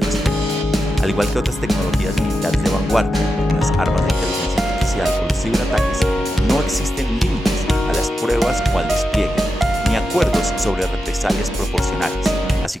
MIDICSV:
0, 0, Header, 1, 7, 480
1, 0, Start_track
1, 0, Tempo, 480000
1, 260, Time_signature, 4, 2, 24, 8
1, 12660, End_track
2, 0, Start_track
2, 0, Title_t, "Grand piano"
2, 0, Program_c, 0, 0
2, 4577, Note_on_c, 0, 77, 106
2, 5049, Note_on_c, 0, 75, 98
2, 5073, Note_off_c, 0, 77, 0
2, 5674, Note_off_c, 0, 75, 0
2, 5702, Note_on_c, 0, 75, 77
2, 5760, Note_on_c, 0, 73, 98
2, 5771, Note_off_c, 0, 75, 0
2, 5999, Note_on_c, 0, 70, 89
2, 6018, Note_off_c, 0, 73, 0
2, 6930, Note_off_c, 0, 70, 0
2, 8420, Note_on_c, 0, 77, 120
2, 8893, Note_on_c, 0, 75, 102
2, 8914, Note_off_c, 0, 77, 0
2, 9120, Note_off_c, 0, 75, 0
2, 9135, Note_on_c, 0, 75, 108
2, 9358, Note_off_c, 0, 75, 0
2, 9373, Note_on_c, 0, 75, 106
2, 9428, Note_off_c, 0, 75, 0
2, 9608, Note_on_c, 0, 77, 126
2, 10174, Note_off_c, 0, 77, 0
2, 10207, Note_on_c, 0, 75, 93
2, 10328, Note_on_c, 0, 77, 92
2, 10337, Note_off_c, 0, 75, 0
2, 11254, Note_off_c, 0, 77, 0
2, 12260, Note_on_c, 0, 75, 96
2, 12660, Note_off_c, 0, 75, 0
2, 12660, End_track
3, 0, Start_track
3, 0, Title_t, "Tine electric piano"
3, 0, Program_c, 1, 4
3, 0, Control_c, 1, 64, 127
3, 0, Note_on_c, 1, 51, 63
3, 0, Note_on_c, 1, 56, 57
3, 0, Note_on_c, 1, 61, 60
3, 0, Note_on_c, 1, 68, 71
3, 216, Note_off_c, 1, 51, 0
3, 221, Note_off_c, 1, 56, 0
3, 225, Note_off_c, 1, 61, 0
3, 230, Note_off_c, 1, 68, 0
3, 243, Note_on_c, 1, 51, 76
3, 252, Note_on_c, 1, 56, 72
3, 260, Note_on_c, 1, 61, 66
3, 268, Note_on_c, 1, 68, 85
3, 274, Control_c, 1, 64, 0
3, 455, Control_c, 1, 64, 127
3, 2133, Note_off_c, 1, 51, 0
3, 2137, Note_off_c, 1, 56, 0
3, 2141, Note_off_c, 1, 61, 0
3, 2145, Note_off_c, 1, 68, 0
3, 2168, Note_on_c, 1, 51, 79
3, 2174, Note_on_c, 1, 56, 69
3, 2184, Note_on_c, 1, 61, 69
3, 2191, Note_on_c, 1, 68, 85
3, 2896, Note_on_c, 1, 78, 74
3, 3121, Note_off_c, 1, 78, 0
3, 3134, Note_on_c, 1, 80, 70
3, 3349, Note_off_c, 1, 51, 0
3, 3353, Note_off_c, 1, 56, 0
3, 3358, Note_off_c, 1, 61, 0
3, 3361, Note_off_c, 1, 68, 0
3, 3373, Note_on_c, 1, 51, 59
3, 3376, Note_on_c, 1, 56, 56
3, 3380, Note_on_c, 1, 61, 57
3, 3384, Note_on_c, 1, 68, 70
3, 3583, Note_off_c, 1, 80, 0
3, 3611, Note_on_c, 1, 73, 66
3, 3613, Note_on_c, 1, 82, 70
3, 3620, Note_on_c, 1, 70, 54
3, 3843, Note_off_c, 1, 73, 0
3, 3848, Note_off_c, 1, 70, 0
3, 3858, Note_on_c, 1, 75, 70
3, 3863, Note_on_c, 1, 72, 57
3, 4062, Note_off_c, 1, 82, 0
3, 4071, Note_off_c, 1, 61, 0
3, 4083, Note_on_c, 1, 61, 84
3, 4096, Note_off_c, 1, 51, 0
3, 4096, Note_on_c, 1, 66, 74
3, 4098, Note_off_c, 1, 56, 0
3, 4102, Note_off_c, 1, 68, 0
3, 4108, Note_on_c, 1, 70, 87
3, 4114, Control_c, 1, 64, 0
3, 4302, Control_c, 1, 64, 127
3, 4315, Note_off_c, 1, 75, 0
3, 4318, Note_off_c, 1, 72, 0
3, 5973, Note_off_c, 1, 61, 0
3, 5979, Note_off_c, 1, 66, 0
3, 5985, Note_off_c, 1, 70, 0
3, 6001, Note_on_c, 1, 61, 70
3, 6012, Note_on_c, 1, 66, 65
3, 6022, Note_on_c, 1, 70, 76
3, 7656, Note_off_c, 1, 61, 0
3, 7662, Note_off_c, 1, 66, 0
3, 7667, Note_off_c, 1, 70, 0
3, 7678, Note_on_c, 1, 63, 83
3, 7689, Note_on_c, 1, 66, 76
3, 7703, Note_on_c, 1, 70, 94
3, 7711, Control_c, 1, 64, 0
3, 7895, Control_c, 1, 64, 127
3, 9570, Note_off_c, 1, 63, 0
3, 9576, Note_off_c, 1, 66, 0
3, 9583, Note_off_c, 1, 70, 0
3, 9847, Note_on_c, 1, 61, 71
3, 9857, Note_on_c, 1, 65, 61
3, 9870, Note_on_c, 1, 70, 76
3, 9871, Control_c, 1, 64, 0
3, 10074, Control_c, 1, 64, 127
3, 11735, Note_off_c, 1, 61, 0
3, 11740, Note_off_c, 1, 65, 0
3, 11746, Note_off_c, 1, 70, 0
3, 11773, Note_on_c, 1, 61, 86
3, 11782, Note_on_c, 1, 66, 75
3, 11793, Control_c, 1, 64, 0
3, 11795, Note_on_c, 1, 70, 90
3, 11990, Control_c, 1, 64, 127
3, 12660, Note_off_c, 1, 61, 0
3, 12660, Note_off_c, 1, 66, 0
3, 12660, Note_off_c, 1, 70, 0
3, 12660, End_track
4, 0, Start_track
4, 0, Title_t, "Analog synth pad"
4, 0, Program_c, 2, 89
4, 0, Note_on_c, 2, 49, 81
4, 0, Note_on_c, 2, 51, 70
4, 0, Note_on_c, 2, 56, 74
4, 0, Note_on_c, 2, 63, 84
4, 219, Note_off_c, 2, 49, 0
4, 239, Note_off_c, 2, 51, 0
4, 240, Note_off_c, 2, 63, 0
4, 241, Note_off_c, 2, 56, 0
4, 269, Note_on_c, 2, 63, 72
4, 272, Note_on_c, 2, 56, 74
4, 272, Note_on_c, 2, 68, 85
4, 277, Note_on_c, 2, 49, 76
4, 4066, Note_off_c, 2, 63, 0
4, 4067, Note_off_c, 2, 68, 0
4, 4068, Note_off_c, 2, 56, 0
4, 4070, Note_off_c, 2, 49, 0
4, 11787, Note_on_c, 2, 58, 76
4, 11789, Note_on_c, 2, 49, 87
4, 11789, Note_on_c, 2, 54, 77
4, 11790, Note_on_c, 2, 66, 92
4, 12660, Note_off_c, 2, 49, 0
4, 12660, Note_off_c, 2, 54, 0
4, 12660, Note_off_c, 2, 58, 0
4, 12660, Note_off_c, 2, 66, 0
4, 12660, End_track
5, 0, Start_track
5, 0, Title_t, "Distorted electric guitar"
5, 0, Program_c, 3, 30
5, 4084, Note_on_c, 3, 42, 89
5, 4097, Note_on_c, 3, 49, 102
5, 4104, Note_on_c, 3, 54, 107
5, 4555, Note_off_c, 3, 42, 0
5, 4567, Note_on_c, 3, 42, 61
5, 4569, Note_off_c, 3, 49, 0
5, 4581, Note_on_c, 3, 49, 63
5, 4592, Note_off_c, 3, 54, 0
5, 4596, Note_on_c, 3, 54, 69
5, 5027, Note_off_c, 3, 42, 0
5, 5039, Note_on_c, 3, 42, 65
5, 5060, Note_off_c, 3, 49, 0
5, 5072, Note_on_c, 3, 49, 72
5, 5096, Note_off_c, 3, 54, 0
5, 5100, Note_on_c, 3, 54, 74
5, 6003, Note_off_c, 3, 42, 0
5, 6013, Note_off_c, 3, 49, 0
5, 6015, Note_on_c, 3, 42, 86
5, 6025, Note_on_c, 3, 49, 87
5, 6030, Note_off_c, 3, 54, 0
5, 6034, Note_on_c, 3, 54, 99
5, 6475, Note_off_c, 3, 42, 0
5, 6486, Note_off_c, 3, 49, 0
5, 6487, Note_on_c, 3, 42, 61
5, 6498, Note_on_c, 3, 49, 68
5, 6509, Note_off_c, 3, 54, 0
5, 6513, Note_on_c, 3, 54, 73
5, 6954, Note_off_c, 3, 42, 0
5, 6966, Note_on_c, 3, 42, 71
5, 6971, Note_off_c, 3, 49, 0
5, 6983, Note_on_c, 3, 49, 78
5, 6989, Note_off_c, 3, 54, 0
5, 6993, Note_on_c, 3, 54, 83
5, 7693, Note_off_c, 3, 42, 0
5, 7694, Note_on_c, 3, 63, 90
5, 7699, Note_off_c, 3, 54, 0
5, 7701, Note_off_c, 3, 49, 0
5, 7703, Note_on_c, 3, 58, 77
5, 7713, Note_on_c, 3, 51, 62
5, 8398, Note_off_c, 3, 51, 0
5, 8410, Note_on_c, 3, 51, 71
5, 8417, Note_off_c, 3, 63, 0
5, 8420, Note_off_c, 3, 58, 0
5, 8424, Note_on_c, 3, 58, 71
5, 8438, Note_on_c, 3, 63, 75
5, 8873, Note_off_c, 3, 51, 0
5, 8885, Note_on_c, 3, 51, 64
5, 8909, Note_off_c, 3, 63, 0
5, 8917, Note_off_c, 3, 58, 0
5, 8921, Note_on_c, 3, 58, 77
5, 8945, Note_on_c, 3, 63, 75
5, 9851, Note_on_c, 3, 46, 85
5, 9852, Note_off_c, 3, 51, 0
5, 9861, Note_on_c, 3, 53, 88
5, 9865, Note_off_c, 3, 58, 0
5, 9869, Note_on_c, 3, 58, 96
5, 9882, Note_off_c, 3, 63, 0
5, 10318, Note_off_c, 3, 46, 0
5, 10330, Note_on_c, 3, 46, 69
5, 10331, Note_off_c, 3, 53, 0
5, 10343, Note_on_c, 3, 53, 67
5, 10351, Note_off_c, 3, 58, 0
5, 10355, Note_on_c, 3, 58, 70
5, 10792, Note_off_c, 3, 46, 0
5, 10804, Note_on_c, 3, 46, 65
5, 10821, Note_off_c, 3, 53, 0
5, 10837, Note_on_c, 3, 53, 71
5, 10861, Note_off_c, 3, 58, 0
5, 10865, Note_on_c, 3, 58, 75
5, 11767, Note_off_c, 3, 53, 0
5, 11771, Note_on_c, 3, 54, 91
5, 11772, Note_off_c, 3, 46, 0
5, 11781, Note_off_c, 3, 58, 0
5, 11785, Note_on_c, 3, 61, 101
5, 11792, Note_on_c, 3, 66, 102
5, 12249, Note_off_c, 3, 54, 0
5, 12253, Note_off_c, 3, 61, 0
5, 12253, Note_on_c, 3, 54, 61
5, 12265, Note_on_c, 3, 61, 69
5, 12275, Note_off_c, 3, 66, 0
5, 12279, Note_on_c, 3, 66, 72
5, 12660, Note_off_c, 3, 54, 0
5, 12660, Note_off_c, 3, 61, 0
5, 12660, Note_off_c, 3, 66, 0
5, 12660, End_track
6, 0, Start_track
6, 0, Title_t, "Analog synth bass"
6, 0, Program_c, 4, 38
6, 24, Note_on_c, 4, 30, 90
6, 195, Note_off_c, 4, 30, 0
6, 261, Note_on_c, 4, 32, 107
6, 434, Note_off_c, 4, 32, 0
6, 627, Note_on_c, 4, 32, 96
6, 710, Note_off_c, 4, 32, 0
6, 743, Note_on_c, 4, 32, 107
6, 914, Note_off_c, 4, 32, 0
6, 977, Note_on_c, 4, 32, 92
6, 1151, Note_off_c, 4, 32, 0
6, 1223, Note_on_c, 4, 32, 102
6, 1395, Note_off_c, 4, 32, 0
6, 1460, Note_on_c, 4, 32, 96
6, 1633, Note_off_c, 4, 32, 0
6, 1700, Note_on_c, 4, 32, 101
6, 1872, Note_off_c, 4, 32, 0
6, 1939, Note_on_c, 4, 30, 85
6, 2112, Note_off_c, 4, 30, 0
6, 2181, Note_on_c, 4, 32, 107
6, 2353, Note_off_c, 4, 32, 0
6, 2539, Note_on_c, 4, 32, 87
6, 2626, Note_off_c, 4, 32, 0
6, 2656, Note_on_c, 4, 32, 110
6, 2830, Note_off_c, 4, 32, 0
6, 2895, Note_on_c, 4, 32, 108
6, 3069, Note_off_c, 4, 32, 0
6, 3137, Note_on_c, 4, 32, 98
6, 3311, Note_off_c, 4, 32, 0
6, 3381, Note_on_c, 4, 32, 94
6, 3553, Note_off_c, 4, 32, 0
6, 3617, Note_on_c, 4, 32, 107
6, 3791, Note_off_c, 4, 32, 0
6, 3859, Note_on_c, 4, 29, 87
6, 4032, Note_off_c, 4, 29, 0
6, 4101, Note_on_c, 4, 30, 115
6, 4273, Note_off_c, 4, 30, 0
6, 4457, Note_on_c, 4, 30, 99
6, 4544, Note_off_c, 4, 30, 0
6, 4579, Note_on_c, 4, 30, 117
6, 4752, Note_off_c, 4, 30, 0
6, 4816, Note_on_c, 4, 30, 113
6, 4990, Note_off_c, 4, 30, 0
6, 5060, Note_on_c, 4, 30, 114
6, 5233, Note_off_c, 4, 30, 0
6, 5299, Note_on_c, 4, 30, 92
6, 5472, Note_off_c, 4, 30, 0
6, 5538, Note_on_c, 4, 30, 114
6, 5712, Note_off_c, 4, 30, 0
6, 5779, Note_on_c, 4, 29, 91
6, 5952, Note_off_c, 4, 29, 0
6, 6017, Note_on_c, 4, 30, 114
6, 6191, Note_off_c, 4, 30, 0
6, 6379, Note_on_c, 4, 30, 102
6, 6465, Note_off_c, 4, 30, 0
6, 6502, Note_on_c, 4, 30, 106
6, 6674, Note_off_c, 4, 30, 0
6, 6739, Note_on_c, 4, 30, 101
6, 6912, Note_off_c, 4, 30, 0
6, 6981, Note_on_c, 4, 30, 105
6, 7153, Note_off_c, 4, 30, 0
6, 7217, Note_on_c, 4, 30, 99
6, 7391, Note_off_c, 4, 30, 0
6, 7463, Note_on_c, 4, 30, 102
6, 7634, Note_off_c, 4, 30, 0
6, 7699, Note_on_c, 4, 30, 99
6, 8045, Note_off_c, 4, 30, 0
6, 8302, Note_on_c, 4, 30, 100
6, 8388, Note_off_c, 4, 30, 0
6, 8423, Note_on_c, 4, 30, 106
6, 8594, Note_off_c, 4, 30, 0
6, 8660, Note_on_c, 4, 30, 107
6, 8832, Note_off_c, 4, 30, 0
6, 8900, Note_on_c, 4, 30, 106
6, 9073, Note_off_c, 4, 30, 0
6, 9142, Note_on_c, 4, 30, 101
6, 9314, Note_off_c, 4, 30, 0
6, 9378, Note_on_c, 4, 30, 108
6, 9552, Note_off_c, 4, 30, 0
6, 9621, Note_on_c, 4, 30, 96
6, 9793, Note_off_c, 4, 30, 0
6, 9861, Note_on_c, 4, 29, 108
6, 10033, Note_off_c, 4, 29, 0
6, 10223, Note_on_c, 4, 29, 103
6, 10308, Note_off_c, 4, 29, 0
6, 10347, Note_on_c, 4, 29, 114
6, 10517, Note_off_c, 4, 29, 0
6, 10589, Note_on_c, 4, 29, 103
6, 10758, Note_off_c, 4, 29, 0
6, 10824, Note_on_c, 4, 29, 108
6, 10995, Note_off_c, 4, 29, 0
6, 11065, Note_on_c, 4, 29, 94
6, 11236, Note_off_c, 4, 29, 0
6, 11303, Note_on_c, 4, 29, 106
6, 11475, Note_off_c, 4, 29, 0
6, 11546, Note_on_c, 4, 29, 96
6, 11717, Note_off_c, 4, 29, 0
6, 11782, Note_on_c, 4, 30, 120
6, 11954, Note_off_c, 4, 30, 0
6, 12144, Note_on_c, 4, 30, 92
6, 12228, Note_off_c, 4, 30, 0
6, 12266, Note_on_c, 4, 30, 113
6, 12436, Note_off_c, 4, 30, 0
6, 12499, Note_on_c, 4, 30, 108
6, 12660, Note_off_c, 4, 30, 0
6, 12660, End_track
7, 0, Start_track
7, 0, Title_t, "Drums"
7, 15, Note_on_c, 9, 38, 96
7, 115, Note_off_c, 9, 38, 0
7, 137, Note_on_c, 9, 38, 83
7, 237, Note_off_c, 9, 38, 0
7, 257, Note_on_c, 9, 49, 90
7, 258, Note_on_c, 9, 36, 108
7, 357, Note_off_c, 9, 49, 0
7, 358, Note_off_c, 9, 36, 0
7, 496, Note_on_c, 9, 42, 72
7, 596, Note_off_c, 9, 42, 0
7, 736, Note_on_c, 9, 38, 116
7, 736, Note_on_c, 9, 42, 97
7, 736, Note_on_c, 9, 54, 62
7, 836, Note_off_c, 9, 38, 0
7, 836, Note_off_c, 9, 42, 0
7, 836, Note_off_c, 9, 54, 0
7, 975, Note_on_c, 9, 36, 93
7, 980, Note_on_c, 9, 42, 72
7, 1075, Note_off_c, 9, 36, 0
7, 1080, Note_off_c, 9, 42, 0
7, 1216, Note_on_c, 9, 42, 79
7, 1316, Note_off_c, 9, 42, 0
7, 1456, Note_on_c, 9, 42, 68
7, 1458, Note_on_c, 9, 36, 103
7, 1556, Note_off_c, 9, 42, 0
7, 1558, Note_off_c, 9, 36, 0
7, 1696, Note_on_c, 9, 38, 118
7, 1698, Note_on_c, 9, 42, 89
7, 1698, Note_on_c, 9, 54, 63
7, 1796, Note_off_c, 9, 38, 0
7, 1798, Note_off_c, 9, 42, 0
7, 1798, Note_off_c, 9, 54, 0
7, 1817, Note_on_c, 9, 42, 52
7, 1917, Note_off_c, 9, 42, 0
7, 1935, Note_on_c, 9, 46, 62
7, 1936, Note_on_c, 9, 36, 96
7, 2035, Note_off_c, 9, 46, 0
7, 2036, Note_off_c, 9, 36, 0
7, 2176, Note_on_c, 9, 42, 97
7, 2177, Note_on_c, 9, 36, 112
7, 2276, Note_off_c, 9, 42, 0
7, 2277, Note_off_c, 9, 36, 0
7, 2301, Note_on_c, 9, 42, 49
7, 2401, Note_off_c, 9, 42, 0
7, 2418, Note_on_c, 9, 42, 72
7, 2518, Note_off_c, 9, 42, 0
7, 2537, Note_on_c, 9, 36, 92
7, 2637, Note_off_c, 9, 36, 0
7, 2656, Note_on_c, 9, 38, 126
7, 2656, Note_on_c, 9, 42, 96
7, 2656, Note_on_c, 9, 54, 64
7, 2756, Note_off_c, 9, 38, 0
7, 2756, Note_off_c, 9, 42, 0
7, 2756, Note_off_c, 9, 54, 0
7, 2896, Note_on_c, 9, 42, 76
7, 2996, Note_off_c, 9, 42, 0
7, 3137, Note_on_c, 9, 38, 58
7, 3237, Note_off_c, 9, 38, 0
7, 3498, Note_on_c, 9, 48, 69
7, 3598, Note_off_c, 9, 48, 0
7, 3615, Note_on_c, 9, 47, 87
7, 3715, Note_off_c, 9, 47, 0
7, 3738, Note_on_c, 9, 45, 83
7, 3838, Note_off_c, 9, 45, 0
7, 3856, Note_on_c, 9, 43, 94
7, 3956, Note_off_c, 9, 43, 0
7, 3979, Note_on_c, 9, 43, 93
7, 4079, Note_off_c, 9, 43, 0
7, 4098, Note_on_c, 9, 36, 121
7, 4100, Note_on_c, 9, 49, 113
7, 4198, Note_off_c, 9, 36, 0
7, 4200, Note_off_c, 9, 49, 0
7, 4338, Note_on_c, 9, 42, 81
7, 4438, Note_off_c, 9, 42, 0
7, 4577, Note_on_c, 9, 38, 125
7, 4577, Note_on_c, 9, 42, 107
7, 4577, Note_on_c, 9, 54, 66
7, 4677, Note_off_c, 9, 38, 0
7, 4677, Note_off_c, 9, 42, 0
7, 4677, Note_off_c, 9, 54, 0
7, 4814, Note_on_c, 9, 36, 94
7, 4818, Note_on_c, 9, 42, 80
7, 4914, Note_off_c, 9, 36, 0
7, 4918, Note_off_c, 9, 42, 0
7, 5056, Note_on_c, 9, 42, 89
7, 5156, Note_off_c, 9, 42, 0
7, 5297, Note_on_c, 9, 42, 69
7, 5298, Note_on_c, 9, 36, 101
7, 5397, Note_off_c, 9, 42, 0
7, 5398, Note_off_c, 9, 36, 0
7, 5538, Note_on_c, 9, 38, 127
7, 5540, Note_on_c, 9, 42, 94
7, 5541, Note_on_c, 9, 54, 64
7, 5638, Note_off_c, 9, 38, 0
7, 5640, Note_off_c, 9, 42, 0
7, 5641, Note_off_c, 9, 54, 0
7, 5777, Note_on_c, 9, 36, 99
7, 5778, Note_on_c, 9, 42, 65
7, 5877, Note_off_c, 9, 36, 0
7, 5878, Note_off_c, 9, 42, 0
7, 6016, Note_on_c, 9, 36, 122
7, 6016, Note_on_c, 9, 42, 108
7, 6116, Note_off_c, 9, 36, 0
7, 6116, Note_off_c, 9, 42, 0
7, 6255, Note_on_c, 9, 42, 81
7, 6355, Note_off_c, 9, 42, 0
7, 6376, Note_on_c, 9, 36, 102
7, 6476, Note_off_c, 9, 36, 0
7, 6494, Note_on_c, 9, 38, 127
7, 6494, Note_on_c, 9, 54, 66
7, 6495, Note_on_c, 9, 42, 111
7, 6594, Note_off_c, 9, 38, 0
7, 6594, Note_off_c, 9, 54, 0
7, 6595, Note_off_c, 9, 42, 0
7, 6735, Note_on_c, 9, 42, 83
7, 6835, Note_off_c, 9, 42, 0
7, 6972, Note_on_c, 9, 42, 88
7, 7072, Note_off_c, 9, 42, 0
7, 7212, Note_on_c, 9, 42, 74
7, 7215, Note_on_c, 9, 36, 102
7, 7312, Note_off_c, 9, 42, 0
7, 7315, Note_off_c, 9, 36, 0
7, 7455, Note_on_c, 9, 38, 124
7, 7457, Note_on_c, 9, 42, 97
7, 7457, Note_on_c, 9, 54, 65
7, 7555, Note_off_c, 9, 38, 0
7, 7557, Note_off_c, 9, 42, 0
7, 7557, Note_off_c, 9, 54, 0
7, 7697, Note_on_c, 9, 36, 111
7, 7697, Note_on_c, 9, 42, 69
7, 7797, Note_off_c, 9, 36, 0
7, 7797, Note_off_c, 9, 42, 0
7, 7938, Note_on_c, 9, 42, 105
7, 8038, Note_off_c, 9, 42, 0
7, 8178, Note_on_c, 9, 42, 82
7, 8278, Note_off_c, 9, 42, 0
7, 8297, Note_on_c, 9, 42, 51
7, 8397, Note_off_c, 9, 42, 0
7, 8417, Note_on_c, 9, 38, 126
7, 8417, Note_on_c, 9, 42, 113
7, 8417, Note_on_c, 9, 54, 64
7, 8517, Note_off_c, 9, 38, 0
7, 8517, Note_off_c, 9, 42, 0
7, 8517, Note_off_c, 9, 54, 0
7, 8657, Note_on_c, 9, 36, 91
7, 8661, Note_on_c, 9, 42, 81
7, 8757, Note_off_c, 9, 36, 0
7, 8761, Note_off_c, 9, 42, 0
7, 8897, Note_on_c, 9, 42, 86
7, 8997, Note_off_c, 9, 42, 0
7, 9139, Note_on_c, 9, 42, 68
7, 9140, Note_on_c, 9, 36, 107
7, 9239, Note_off_c, 9, 42, 0
7, 9240, Note_off_c, 9, 36, 0
7, 9378, Note_on_c, 9, 38, 121
7, 9380, Note_on_c, 9, 42, 100
7, 9380, Note_on_c, 9, 54, 65
7, 9478, Note_off_c, 9, 38, 0
7, 9480, Note_off_c, 9, 42, 0
7, 9480, Note_off_c, 9, 54, 0
7, 9620, Note_on_c, 9, 36, 102
7, 9620, Note_on_c, 9, 42, 67
7, 9720, Note_off_c, 9, 36, 0
7, 9720, Note_off_c, 9, 42, 0
7, 9740, Note_on_c, 9, 42, 46
7, 9840, Note_off_c, 9, 42, 0
7, 9860, Note_on_c, 9, 36, 121
7, 9861, Note_on_c, 9, 42, 103
7, 9960, Note_off_c, 9, 36, 0
7, 9961, Note_off_c, 9, 42, 0
7, 10101, Note_on_c, 9, 42, 84
7, 10201, Note_off_c, 9, 42, 0
7, 10222, Note_on_c, 9, 36, 100
7, 10224, Note_on_c, 9, 42, 51
7, 10322, Note_off_c, 9, 36, 0
7, 10324, Note_off_c, 9, 42, 0
7, 10339, Note_on_c, 9, 54, 67
7, 10340, Note_on_c, 9, 38, 127
7, 10340, Note_on_c, 9, 42, 104
7, 10439, Note_off_c, 9, 38, 0
7, 10439, Note_off_c, 9, 54, 0
7, 10440, Note_off_c, 9, 42, 0
7, 10577, Note_on_c, 9, 42, 84
7, 10677, Note_off_c, 9, 42, 0
7, 10817, Note_on_c, 9, 42, 90
7, 10917, Note_off_c, 9, 42, 0
7, 11056, Note_on_c, 9, 42, 70
7, 11156, Note_off_c, 9, 42, 0
7, 11297, Note_on_c, 9, 38, 125
7, 11299, Note_on_c, 9, 42, 91
7, 11299, Note_on_c, 9, 54, 69
7, 11397, Note_off_c, 9, 38, 0
7, 11399, Note_off_c, 9, 42, 0
7, 11399, Note_off_c, 9, 54, 0
7, 11539, Note_on_c, 9, 46, 66
7, 11639, Note_off_c, 9, 46, 0
7, 11657, Note_on_c, 9, 42, 46
7, 11757, Note_off_c, 9, 42, 0
7, 11779, Note_on_c, 9, 36, 119
7, 11779, Note_on_c, 9, 42, 104
7, 11879, Note_off_c, 9, 36, 0
7, 11879, Note_off_c, 9, 42, 0
7, 12018, Note_on_c, 9, 42, 80
7, 12118, Note_off_c, 9, 42, 0
7, 12256, Note_on_c, 9, 54, 62
7, 12257, Note_on_c, 9, 38, 125
7, 12257, Note_on_c, 9, 42, 107
7, 12356, Note_off_c, 9, 54, 0
7, 12357, Note_off_c, 9, 38, 0
7, 12357, Note_off_c, 9, 42, 0
7, 12496, Note_on_c, 9, 36, 95
7, 12496, Note_on_c, 9, 42, 84
7, 12596, Note_off_c, 9, 36, 0
7, 12596, Note_off_c, 9, 42, 0
7, 12660, End_track
0, 0, End_of_file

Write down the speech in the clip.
respecto. Al igual que otras tecnologías militares de vanguardia, como las armas de inteligencia artificial o los ciberataques, no existen límites a las pruebas o al despliegue, ni acuerdos sobre represalias proporcionales, así